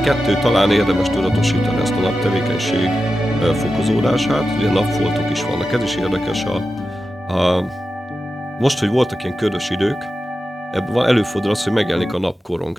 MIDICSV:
0, 0, Header, 1, 11, 480
1, 0, Start_track
1, 0, Tempo, 846262
1, 752, Time_signature, 6, 3, 24, 8
1, 752, Tempo, 881057
1, 1712, Tempo, 923077
1, 3632, Tempo, 887574
1, 4112, Tempo, 858369
1, 6604, End_track
2, 0, Start_track
2, 0, Title_t, "Flute section"
2, 0, Program_c, 0, 73
2, 3634, Note_on_c, 0, 79, 34
2, 6490, Note_off_c, 0, 79, 0
2, 6509, Note_on_c, 0, 78, 48
2, 6604, Note_off_c, 0, 78, 0
2, 6604, End_track
3, 0, Start_track
3, 0, Title_t, "Violin section"
3, 0, Program_c, 1, 48
3, 32, Note_on_c, 1, 74, 64
3, 150, Note_on_c, 1, 78, 64
3, 151, Note_off_c, 1, 74, 0
3, 270, Note_off_c, 1, 78, 0
3, 275, Note_on_c, 1, 83, 63
3, 392, Note_off_c, 1, 83, 0
3, 395, Note_on_c, 1, 85, 58
3, 513, Note_off_c, 1, 85, 0
3, 516, Note_on_c, 1, 83, 65
3, 633, Note_off_c, 1, 83, 0
3, 636, Note_on_c, 1, 78, 61
3, 744, Note_off_c, 1, 78, 0
3, 751, Note_on_c, 1, 78, 66
3, 753, Note_on_c, 1, 74, 66
3, 2169, Note_off_c, 1, 78, 0
3, 2170, Note_off_c, 1, 74, 0
3, 2190, Note_on_c, 1, 78, 63
3, 2192, Note_on_c, 1, 74, 63
3, 3501, Note_off_c, 1, 78, 0
3, 3502, Note_off_c, 1, 74, 0
3, 6604, End_track
4, 0, Start_track
4, 0, Title_t, "Violin section"
4, 0, Program_c, 2, 48
4, 0, Note_on_c, 2, 78, 88
4, 1466, Note_on_c, 2, 76, 66
4, 1471, Note_off_c, 2, 78, 0
4, 1706, Note_off_c, 2, 76, 0
4, 1713, Note_on_c, 2, 74, 61
4, 1943, Note_on_c, 2, 76, 70
4, 1945, Note_off_c, 2, 74, 0
4, 2182, Note_on_c, 2, 78, 71
4, 2187, Note_off_c, 2, 76, 0
4, 2855, Note_off_c, 2, 78, 0
4, 2907, Note_on_c, 2, 83, 73
4, 3130, Note_off_c, 2, 83, 0
4, 3142, Note_on_c, 2, 81, 58
4, 3385, Note_on_c, 2, 79, 65
4, 3389, Note_off_c, 2, 81, 0
4, 3628, Note_off_c, 2, 79, 0
4, 6604, End_track
5, 0, Start_track
5, 0, Title_t, "Oboe"
5, 0, Program_c, 3, 68
5, 3630, Note_on_c, 3, 74, 33
5, 6488, Note_off_c, 3, 74, 0
5, 6501, Note_on_c, 3, 73, 50
5, 6604, Note_off_c, 3, 73, 0
5, 6604, End_track
6, 0, Start_track
6, 0, Title_t, "Felt piano"
6, 0, Program_c, 4, 0
6, 0, Control_c, 4, 64, 127
6, 0, Note_on_c, 4, 35, 67
6, 0, Note_on_c, 4, 42, 50
6, 0, Note_on_c, 4, 62, 54
6, 0, Note_on_c, 4, 66, 55
6, 0, Note_on_c, 4, 73, 56
6, 0, Note_on_c, 4, 74, 52
6, 35, Note_off_c, 4, 73, 0
6, 35, Note_on_c, 4, 73, 53
6, 102, Note_off_c, 4, 74, 0
6, 159, Note_on_c, 4, 74, 55
6, 224, Note_off_c, 4, 73, 0
6, 275, Note_on_c, 4, 73, 55
6, 346, Note_off_c, 4, 74, 0
6, 388, Note_off_c, 4, 62, 0
6, 388, Note_on_c, 4, 62, 47
6, 464, Note_off_c, 4, 73, 0
6, 514, Note_off_c, 4, 42, 0
6, 514, Note_on_c, 4, 42, 49
6, 581, Note_off_c, 4, 62, 0
6, 638, Note_on_c, 4, 62, 49
6, 705, Note_off_c, 4, 42, 0
6, 726, Note_off_c, 4, 35, 0
6, 756, Note_off_c, 4, 62, 0
6, 759, Note_on_c, 4, 33, 62
6, 762, Control_c, 4, 64, 0
6, 767, Note_off_c, 4, 66, 0
6, 843, Control_c, 4, 64, 127
6, 872, Note_on_c, 4, 45, 46
6, 996, Note_on_c, 4, 62, 51
6, 1062, Note_off_c, 4, 45, 0
6, 1112, Note_on_c, 4, 66, 53
6, 1184, Note_off_c, 4, 62, 0
6, 1229, Note_on_c, 4, 69, 51
6, 1302, Note_off_c, 4, 66, 0
6, 1348, Note_on_c, 4, 74, 49
6, 1420, Note_off_c, 4, 69, 0
6, 1470, Note_on_c, 4, 69, 52
6, 1540, Note_off_c, 4, 74, 0
6, 1589, Note_on_c, 4, 78, 51
6, 1663, Note_off_c, 4, 69, 0
6, 1711, Note_on_c, 4, 69, 49
6, 1782, Note_off_c, 4, 78, 0
6, 1828, Note_on_c, 4, 50, 45
6, 1901, Note_off_c, 4, 69, 0
6, 1951, Note_on_c, 4, 45, 44
6, 2020, Note_off_c, 4, 50, 0
6, 2070, Note_on_c, 4, 62, 45
6, 2143, Note_off_c, 4, 45, 0
6, 2173, Note_off_c, 4, 33, 0
6, 2189, Note_on_c, 4, 33, 61
6, 2200, Control_c, 4, 64, 0
6, 2263, Note_off_c, 4, 62, 0
6, 2308, Control_c, 4, 64, 127
6, 2311, Note_on_c, 4, 45, 40
6, 2426, Note_on_c, 4, 62, 45
6, 2504, Note_off_c, 4, 45, 0
6, 2550, Note_on_c, 4, 66, 47
6, 2620, Note_off_c, 4, 62, 0
6, 2667, Note_on_c, 4, 69, 49
6, 2740, Note_off_c, 4, 66, 0
6, 2782, Note_on_c, 4, 74, 48
6, 2858, Note_off_c, 4, 69, 0
6, 2903, Note_on_c, 4, 69, 48
6, 2975, Note_off_c, 4, 74, 0
6, 3022, Note_on_c, 4, 74, 48
6, 3097, Note_off_c, 4, 69, 0
6, 3144, Note_on_c, 4, 69, 47
6, 3218, Note_off_c, 4, 74, 0
6, 3268, Note_on_c, 4, 62, 43
6, 3341, Note_off_c, 4, 69, 0
6, 3393, Note_on_c, 4, 45, 43
6, 3464, Note_off_c, 4, 62, 0
6, 3509, Note_on_c, 4, 62, 44
6, 3585, Note_off_c, 4, 45, 0
6, 3610, Note_off_c, 4, 33, 0
6, 3625, Note_on_c, 4, 43, 33
6, 3629, Note_off_c, 4, 62, 0
6, 3641, Control_c, 4, 64, 0
6, 3746, Control_c, 4, 64, 127
6, 4354, Note_on_c, 4, 50, 27
6, 5047, Note_off_c, 4, 43, 0
6, 5083, Control_c, 4, 64, 0
6, 5184, Control_c, 4, 64, 127
6, 6510, Note_off_c, 4, 50, 0
6, 6513, Note_on_c, 4, 45, 47
6, 6520, Control_c, 4, 64, 0
6, 6604, Note_off_c, 4, 45, 0
6, 6604, End_track
7, 0, Start_track
7, 0, Title_t, "Cello section"
7, 0, Program_c, 5, 48
7, 37, Note_on_c, 5, 62, 92
7, 511, Note_on_c, 5, 61, 90
7, 512, Note_off_c, 5, 62, 0
7, 631, Note_off_c, 5, 61, 0
7, 639, Note_on_c, 5, 57, 80
7, 756, Note_off_c, 5, 57, 0
7, 756, Note_on_c, 5, 59, 94
7, 1470, Note_off_c, 5, 59, 0
7, 1471, Note_on_c, 5, 61, 83
7, 2177, Note_off_c, 5, 61, 0
7, 2190, Note_on_c, 5, 62, 78
7, 3371, Note_off_c, 5, 62, 0
7, 6604, End_track
8, 0, Start_track
8, 0, Title_t, "Clarinet"
8, 0, Program_c, 6, 71
8, 3619, Note_on_c, 6, 59, 36
8, 6482, Note_off_c, 6, 59, 0
8, 6508, Note_on_c, 6, 61, 54
8, 6604, Note_off_c, 6, 61, 0
8, 6604, End_track
9, 0, Start_track
9, 0, Title_t, "Viola section"
9, 0, Program_c, 7, 48
9, 37, Note_on_c, 7, 62, 87
9, 512, Note_off_c, 7, 62, 0
9, 514, Note_on_c, 7, 61, 73
9, 632, Note_off_c, 7, 61, 0
9, 640, Note_on_c, 7, 57, 64
9, 757, Note_off_c, 7, 57, 0
9, 760, Note_on_c, 7, 59, 86
9, 1457, Note_off_c, 7, 59, 0
9, 1470, Note_on_c, 7, 57, 81
9, 2191, Note_off_c, 7, 57, 0
9, 2193, Note_on_c, 7, 62, 67
9, 3393, Note_off_c, 7, 62, 0
9, 6604, End_track
10, 0, Start_track
10, 0, Title_t, "Timpani"
10, 0, Program_c, 8, 47
10, 748, Note_on_c, 8, 45, 80
10, 1444, Note_off_c, 8, 45, 0
10, 6604, End_track
11, 0, Start_track
11, 0, Title_t, "Double bass section"
11, 0, Program_c, 10, 48
11, 0, Note_on_c, 10, 35, 64
11, 732, Note_off_c, 10, 35, 0
11, 753, Note_on_c, 10, 33, 64
11, 3502, Note_off_c, 10, 33, 0
11, 6604, End_track
0, 0, End_of_file